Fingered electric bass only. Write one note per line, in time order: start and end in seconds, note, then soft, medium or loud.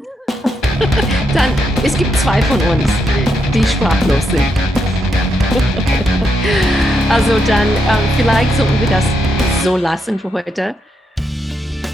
0.64 0.73 C#1 loud
0.75 0.83 C#1 medium
0.84 0.92 C#1 medium
0.92 1.01 D1 medium
1.02 1.11 C#1 medium
1.11 1.20 F#1 medium
1.20 1.28 C#1 medium
1.29 1.38 C#1 medium
1.40 1.46 G#1 medium
1.46 1.56 C#1 medium
1.57 1.65 C#1 loud
1.65 1.75 C#1 medium
1.76 1.85 C#1 medium
1.86 1.93 C#1 medium
1.94 2.03 C#1 medium
2.03 2.13 C#1 medium
2.14 2.23 C#1 loud
2.24 2.32 C#1 medium
2.32 2.41 C#1 medium
2.41 2.50 D1 medium
2.52 2.60 C#1 medium
2.60 2.69 F#1 medium
2.72 2.80 C#1 medium
2.81 2.88 C#1 medium
2.88 2.97 G#1 loud
2.99 3.07 C#1 medium
3.07 3.16 C#1 loud
3.17 3.25 C#1 medium
3.28 3.36 C#1 medium
3.36 3.45 C#1 medium
3.46 3.54 C#1 medium
3.56 3.62 C#1 medium
3.63 3.72 F#1 loud
3.73 3.81 F#1 medium
3.82 3.91 F#1 medium
3.92 3.99 G1 loud
4.00 4.09 F#1 medium
4.10 4.18 B1 medium
4.18 4.27 F#1 medium
4.27 4.37 F#1 medium
4.38 4.45 C#2 medium
4.46 4.55 F#1 medium
4.56 4.63 F#1 loud
4.63 4.73 F#1 medium
4.75 4.82 F#1 medium
4.83 4.92 F#1 medium
4.93 5.01 F#1 medium
5.02 5.11 F#1 medium
5.13 5.22 F#1 loud
5.22 5.31 F#1 medium
5.32 5.40 F#1 medium
5.40 5.49 G1 medium
5.50 5.59 F#1 medium
5.59 5.68 B1 medium
5.69 5.76 F#1 medium
5.76 5.86 F#1 medium
5.88 5.95 C#2 medium
5.95 6.05 F#1 medium
6.05 6.15 F#1 loud
6.15 6.24 F#1 medium
6.25 6.51 B1 medium
6.53 6.62 F#1 medium
6.62 9.32 C#1 loud
9.39 9.55 C#1 medium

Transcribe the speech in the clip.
Dann, es gibt zwei von uns, die sprachlos sind. also dann, ähm, vielleicht sollten wir das so lassen für heute.